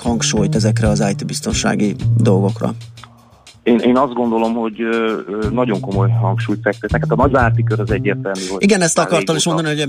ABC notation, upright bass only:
X:1
M:4/4
L:1/8
Q:"Swing" 1/4=123
K:Cm
V:1 name="Upright bass" clef=bass
D, E, B,, D,2 z C,2 | B,,2 z6 | z6 C,2 | B,,2 z2 E, C, B,,2 |
C, z6 z |]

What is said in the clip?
hangsúlyt ezekre az IT biztonsági dolgokra? Én, én azt gondolom, hogy nagyon komoly hangsúlyt fektetnek. Hát a nagyvállalati kör az egyértelmű. Hogy Igen, ezt akartam is mondani, hogy